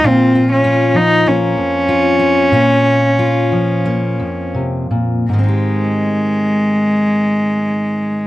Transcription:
<<
  \new Staff \with { instrumentName = "Cello" } { \time 4/4 \key aes \major \tempo 4 = 87 c'8. des'8. ees'8 des'2~ | des'2. r4 | aes1 | }
  \new Staff \with { instrumentName = "Steel-string acoustic guitar" } { \time 4/4 \key aes \major << { f'8 f'8 f'4 bes4 f'8 f'8 | f'4 f'4 bes2 | <ees c' ees' g'>1 | } \\ { bes,4. f4 f,4. | bes,4. f4 f,8 c8 bes,8 | aes,1 | } >> }
>>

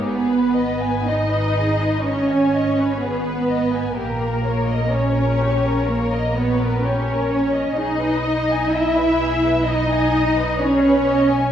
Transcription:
<<
  \new Staff \with { instrumentName = "Violin section" } { \time 4/4 \key gis \minor \tempo 4 = 63 b'4 dis''4 cis''4 b'4 | ais'4 cis''4 ais'8 b'8 cis''4 | dis''4 e''4 dis''4 cis''4 | }
  \new Staff \with { instrumentName = "Violin section" } { \time 4/4 \key gis \minor gis'16 b'16 dis''16 gis''16 dis''16 b'16 gis'16 b'16 dis''16 gis''16 dis''16 b'16 gis'16 b'16 dis''16 gis''16 | g'16 ais'16 cis''16 dis''16 cis''16 ais'16 g'16 ais'16 cis''16 dis''16 cis''16 ais'16 g'16 ais'16 cis''16 dis''16 | gis'16 b'16 dis''16 gis''16 dis''16 b'16 gis'16 b'16 dis''16 gis''16 dis''16 b'16 gis'16 b'16 dis''16 gis''16 | }
  \new Staff \with { instrumentName = "Cello section" } { \time 4/4 \key gis \minor b4 dis'4 cis'4 b4 | ais4 cis'4 ais8 b8 cis'4 | dis'4 e'4 dis'4 cis'4 | }
  \new Staff \with { instrumentName = "Viola section" } { \time 4/4 \key gis \minor b4 dis'4 cis'4 b4 | ais4 cis'4 ais8 b8 cis'4 | dis'4 e'4 dis'4 cis'4 | }
  \new Staff \with { instrumentName = "Double bass section" } { \clef bass \time 4/4 \key gis \minor gis,,1 | ais,,1 | b,,1 | }
>>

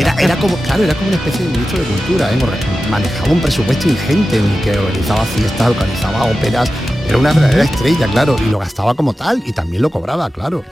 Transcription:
<<
  \new Staff \with { instrumentName = "Lead electric guitar" } { \time 4/4 \key b \phrygian \tempo 4 = 141 e''8. d''8. d''4 b'4 r8 | a'8 b'4~ b'16 d''16 e''8. d''8. e''8 | d''8. b'8. b'4 a'4 r8 | b'8 d''4~ d''16 e''16 fis''8. e''8. r8 |
d''8 fis''4~ fis''16 a''16 b''8. a''8. r8 | }
  \new Staff \with { instrumentName = "Distorted electric guitar" } { \clef bass \time 4/4 \key b \phrygian b,,8 d,8 b,,8 e,8 a,8 b,,8 b,,8 c,8 | b,,8 c,8 b,,8 fis,8 c,8 d,8 b,,8 e,8 | fis,4 g,4 c,4 d,4 | b,,8 c,8 b,,8 fis,8 c,8 d,8 b,,8 e,8 |
b,,8 d,8 b,,8 e,8 a,8 b,,8 b,,8 c,8 | }
  \new Staff \with { instrumentName = "Distorted electric guitar" } { \clef bass \time 4/4 \key b \phrygian b,,8 d,8 b,,8 e,8 a,8 b,,8 b,,8 c,8 | b,,8 c,8 b,,8 fis,8 c,8 d,8 b,,8 e,8 | fis,4 g,4 c,4 d,4 | b,,8 c,8 b,,8 fis,8 c,8 d,8 b,,8 e,8 |
b,,8 d,8 b,,8 e,8 a,8 b,,8 b,,8 c,8 | }
  \new Staff \with { instrumentName = "Distorted electric guitar" } { \clef bass \time 4/4 \key b \phrygian b,,8 d,8 b,,8 e,8 a,8 b,,8 b,,8 c,8 | b,,8 c,8 b,,8 fis,8 c,8 d,8 b,,8 e,8 | fis,4 g,4 c,4 d,4 | b,,8 c,8 b,,8 fis,8 c,8 d,8 b,,8 e,8 |
b,,8 d,8 b,,8 e,8 a,8 b,,8 b,,8 c,8 | }
  \new Staff \with { instrumentName = "Picked electric bass" } { \clef bass \time 4/4 \key b \phrygian b,,,8 d,,8 b,,,8 e,,8 a,,8 b,,,8 b,,,8 c,,8 | b,,,8 c,,8 b,,,8 fis,,8 c,,8 d,,8 b,,,8 e,,8 | fis,,4 g,,4 c,,4 d,,4 | b,,,8 c,,8 b,,,8 fis,,8 c,,8 d,,8 b,,,8 e,,8 |
b,,,8 d,,8 b,,,8 e,,8 a,,8 b,,,8 b,,,8 c,,8 | }
  \new DrumStaff \with { instrumentName = "Drums" } \drummode { \time 4/4 <bd cymr>8 cymr8 <cymr sn>8 <bd cymr>8 <bd cymr>8 cymr8 <cymr sn>8 <bd cymr>8 | <cymc bd>8 cymr8 <cymr sn>8 <bd cymr>8 <bd cymr>8 cymr8 <cymr sn>8 <bd cymr>8 | <bd cymr>8 cymr8 <cymr sn>8 cymr8 sn16 tommh8 bd16 bd8 tomfh16 sn16 | <cymc bd>8 <bd cymr>8 <cymr sn>8 <bd cymr>8 <bd cymr>8 cymr8 <cymr sn>8 <bd cymr>8 |
<bd cymr>8 cymr8 <cymr sn>8 <bd cymr>8 <bd cymr>8 cymr8 <cymr sn>8 <bd cymr>8 | }
>>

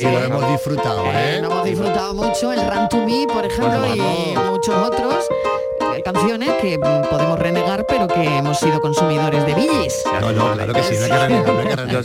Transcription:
<<
  \new Staff \with { instrumentName = "Harp" } { \time 3/4 \key f \mixolydian \tempo 4 = 169 c''2 a'8. g'16 | a'2 r4 | d''2 bes'8 bes'8~ | bes'2~ bes'8 r8 |
bes'4 ees''4 d''8 c''8~ | c''4. r4. | c''4 e''4 d''8 c''8~ | c''4. r4. |
bes'4 ees''4 d''8 c''8~ | c''4. r4. | c''4 f''8 a'8 c''8 c''8 | }
  \new Staff \with { instrumentName = "Cavaquinho" } { \time 3/4 \key f \mixolydian <f' bes' c'' f''>8 r8 <f' bes' c'' f''>8 r8 <f' bes' c'' f''>8 <f' bes' c'' f''>8 | <f' a' c'' f''>8 r8 <f' a' c'' f''>8 r8 <f' a' c'' f''>8 r8 | <d' bes' d'' f''>8 r8 <d' bes' d'' f''>8 <d' bes' d'' f''>8 <d' bes' d'' f''>8 r8 | <d' bes' d'' f''>8 r8 <d' bes' d'' f''>8 r8 <d' bes' d'' f''>8 r8 |
<g' bes' ees'' g''>8 r8 <g' bes' ees'' g''>8 <g' bes' ees'' g''>8 <g' bes' ees'' g''>8 r8 | <ees' aes' c'' ees''>8 r8 <ees' aes' c'' ees''>8 r8 <ees' aes' c'' ees''>8 r8 | <e' g' c'' e''>8 r8 <e' g' c'' e''>8 <e' g' c'' e''>8 <e' g' c'' e''>8 r8 | <f' a' c'' f''>8 r8 <f' a' c'' f''>8 <f' a' c'' f''>8 <f' a' c'' f''>8 <f' a' c'' f''>8 |
<d' bes' d'' g''>8 r8 <d' bes' d'' g''>8 <d' bes' d'' g''>8 <d' bes' d'' g''>8 <d' bes' d'' g''>8 | <ees' g' c'' ees''>8 r8 <ees' g' c'' ees''>8 r8 <ees' g' c'' ees''>8 r8 | <f' a' c'' f''>8 r8 <f' a' c'' f''>8 <f' a' c'' f''>8 <f' a' c'' f''>8 r8 | }
>>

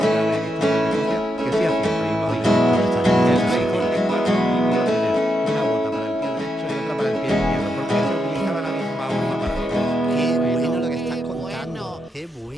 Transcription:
\new Staff \with { instrumentName = "Steel-string acoustic guitar" } { \time 4/4 \key e \major \tempo 4 = 99 <e a cis' e'>8 <e a cis' e'>8 <e a cis' e'>8 <e a cis' e'>16 <a cis' e'>8 <a cis' e'>16 <e a cis' e'>16 <a cis' e'>16 <e a cis' e'>8. <a cis' e'>16 | <e, b, fis gis b e'>8 <fis gis b e'>8 <e, b, fis gis b e'>8 <fis gis b e'>16 <fis gis b e'>8 <fis gis b e'>16 <fis gis b e'>16 <fis gis b e'>16 <e, b, fis gis b e'>8. <fis gis b e'>16 | <e a cis' e'>8 <e a cis' e'>8 <e a cis' e'>16 <a cis' e'>8 <a cis' e'>8 <a cis' e'>16 <e a cis' e'>8 <e a cis' e'>8 <e a cis' e'>16 <a cis' e'>16 | <e, b, e gis cis' e'>8 <e gis cis' e'>8 <e, b, e gis cis' e'>16 <e gis cis' e'>8 <e gis cis' e'>8 <e gis cis' e'>16 <e gis cis' e'>8 <e, b, e gis cis' e'>8 <e gis cis' e'>16 <e gis cis' e'>16 |
<e, b, e gis b e'>1 | }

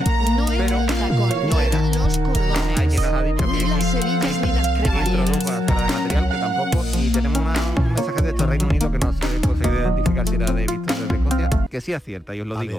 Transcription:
<<
  \new Staff \with { instrumentName = "Violin section" } { \time 4/4 \key bes \minor \tempo 4 = 144 bes''4 f''8 ges''8 f''8 f''4 a''8 | r4. bes''8 r2 | c'''4 f''8 ges''8 f''8 f''4 a''8 | r4. bes''4 ges''8 f''8 ges''8 |
r1 | r1 | r1 | }
  \new Staff \with { instrumentName = "Flute section" } { \time 4/4 \key bes \minor << { <des'' f''>1 | <ees' des'' ges''>1 | <c'' f''>1 | <des'' ges''>1 |
r1 | r1 | r1 | } \\ { bes'1~ | bes'1 | a'1 | bes'1 |
r1 | r1 | r1 | } >> }
  \new Staff \with { instrumentName = "Synth keys" } { \time 4/4 \key bes \minor bes4 bes4 f'4 des''4 | ees4 ees4 ees'4 ees''4 | f4 f4 c'4 f''4 | ges4 ges4 des'4 ges''4 |
bes4 bes4 f'4 des''4 | ees4 ees4 ees'4 ees''4 | f4 f4 c'4 f''4 | }
  \new Staff \with { instrumentName = "Synth pluck" } { \time 4/4 \key bes \minor r1 | r1 | r1 | r1 |
bes,8 f8 bes8 des'8 f'8 des'8 bes8 f8 | ees8 ges8 bes8 des'8 ees'8 des'8 bes8 ges8 | f8 a8 c'8 f'8 f''8 f'8 c'8 a8 | }
  \new Staff \with { instrumentName = "808-style bass" } { \clef bass \time 4/4 \key bes \minor bes,,2~ bes,,8 bes,8 r8 bes,,8~ | bes,,8. ees,,8. ees,,4 ees,8 ees,,8. ges,,16 | f,,4. r4 c,4 ges,,8~ | ges,,8. r8. ges,,8 r8 des,8 r4 |
bes,,2~ bes,,8 bes,8 r8 bes,,8~ | bes,,8. ees,,8. ees,,4 ees,8 ees,,8. ges,,16 | f,,4. r4 c,4 ges,,8 | }
  \new DrumStaff \with { instrumentName = "Drums" } \drummode { \time 4/4 hh8 hh8 hh8 hh8 <hc hh sn>4 hh8 hh8 | hh8 hh8 hh8 hh8 <hc hh sn>8 hh8 hh4 | <hh bd>8 hh8 hh8 hh8 <hc hh sn>8 bd8 hh8 <hh bd>8 | \tuplet 3/2 { hh16 r16 r16 hh16 hh16 hh16 } hh8 <hh bd>16 hh16 <hc hh sn>8 <hh bd>8 r4 |
<cymc hh bd>8 hh8 hh8 hh8 <hc hh sn>8 bd8 hh8 <hh bd>8 | hh8 hh16 bd16 hh8 <hh bd>8 <hc hh sn>8 <hh bd>8 <hh bd>4 | <hh bd>8 hh8 hh8 hh8 <hc hh sn>8 bd8 hh8 <hh bd>8 | }
>>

